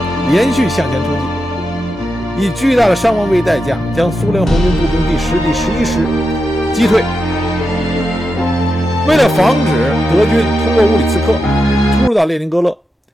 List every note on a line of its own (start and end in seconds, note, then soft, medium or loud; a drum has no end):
0.00 1.94 F1 medium
0.00 1.94 F2 medium
0.00 1.95 F2 medium
0.00 0.14 F4 medium
0.00 0.56 F4 soft
0.00 1.95 F4 medium
0.00 0.28 A4 soft
0.00 1.69 D5 medium
0.00 1.94 D5 medium
0.00 1.65 A5 medium
0.13 0.47 D4 soft
0.13 0.34 A4 medium
0.34 0.68 A3 soft
0.34 0.55 F4 medium
0.53 0.74 D4 medium
0.53 0.87 F4 soft
0.72 0.94 A3 medium
0.72 1.08 D4 soft
0.93 1.14 D4 soft
0.97 1.28 A3 soft
1.13 1.49 D4 soft
1.13 1.34 F4 soft
1.33 1.69 A3 soft
1.33 1.55 A4 soft
1.54 1.76 F4 soft
1.54 1.90 F4 soft
1.74 1.97 D4 soft
1.74 1.98 D4 soft
1.96 4.22 A#1 medium
1.96 4.22 A#2 medium
1.96 2.06 A#2 soft
1.96 4.43 A#2 medium
1.96 2.17 A#3 medium
1.96 4.22 F4 medium
1.96 4.10 D5 medium
1.96 4.22 D5 medium
1.96 4.10 A#5 soft
2.07 2.13 A#2 soft
2.15 2.21 A#2 soft
2.15 2.39 D4 soft
2.20 2.30 A#2 soft
2.20 2.53 F4 soft
2.31 2.38 A#2 soft
2.38 2.46 A#2 soft
2.38 2.60 F4 soft
2.38 2.74 A#4 soft
2.47 2.54 A#2 soft
2.55 2.61 A#2 soft
2.55 2.80 A#4 soft
2.62 2.69 A#2 soft
2.62 2.95 D4 soft
2.70 2.77 A#2 soft
2.78 2.85 A#2 soft
2.78 3.01 F4 soft
2.83 3.15 A#3 soft
2.87 2.93 A#2 soft
2.94 3.01 A#2 soft
3.01 3.09 A#2 soft
3.01 3.22 D4 soft
3.01 3.36 F4 soft
3.11 3.17 A#2 soft
3.18 3.24 A#2 medium
3.18 3.43 A#3 soft
3.24 3.32 A#2 medium
3.24 3.57 D4 soft
3.33 3.40 A#2 medium
3.42 3.49 A#2 medium
3.42 3.77 A#3 soft
3.42 3.64 D4 soft
3.50 3.56 A#2 medium
3.57 3.63 A#2 medium
3.62 3.71 A#2 medium
3.62 3.98 D4 soft
3.62 3.84 F4 soft
3.72 3.79 A#2 medium
3.80 3.87 A#2 medium
3.80 4.05 A#4 soft
3.87 3.94 A#2 medium
3.87 4.19 A#3 soft
3.95 4.01 A#2 medium
4.03 4.10 A#2 medium
4.03 4.26 F4 soft
4.07 4.39 F4 soft
4.11 4.19 A#2 medium
4.20 4.27 A#2 medium
4.26 4.33 A#2 medium
4.26 4.47 D4 soft
4.34 4.42 A#2 medium
4.46 6.77 D#2 medium
4.46 5.61 D#3 loud
4.46 6.00 D#4 medium
4.46 5.22 A#4 medium
4.46 5.22 G5 medium
4.46 concert bass drum medium
4.46 crash medium
5.25 6.51 A#3 medium
5.25 6.04 C5 medium
5.25 5.64 A#5 medium
5.65 6.04 A5 medium
6.03 6.78 D#4 medium
6.03 6.42 G4 medium
6.03 6.78 G4 medium
6.03 6.81 A#4 medium
6.03 7.56 G5 medium
6.43 6.81 G4 medium
6.81 9.14 F1 medium
6.81 9.14 F2 medium
6.81 9.10 F2 medium
6.81 7.20 F4 medium
6.81 8.35 A4 medium
7.20 7.58 D#4 medium
7.60 8.84 A3 medium
7.60 7.98 D4 medium
7.60 8.38 F5 medium
7.99 8.37 C4 medium
8.36 9.10 C4 medium
8.36 9.13 C4 medium
8.36 9.10 F4 medium
8.36 9.12 A4 medium
8.36 8.75 A5 medium
8.76 9.14 A5 medium
9.13 11.38 D#2 medium
9.13 11.39 D#2 medium
9.13 10.24 D#3 loud
9.13 11.44 D#4 medium
9.13 9.52 A#4 medium
9.13 9.89 G5 medium
9.51 9.90 C5 medium
9.89 11.12 A#3 medium
9.89 10.66 A#4 medium
9.89 11.40 G5 medium
10.65 11.39 D#4 medium
10.65 11.42 G4 medium
10.65 11.39 G4 medium
11.41 12.07 C#2 loud
11.41 12.07 C#2 medium
11.41 12.07 F4 medium
11.41 12.07 G#4 medium
11.41 12.07 G#5 medium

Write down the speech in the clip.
连续向前突进，以巨大的伤亡为代价，将苏联红军步兵第十、第十一师击退。为了防止德军通过乌里茨克突入到列宁格勒，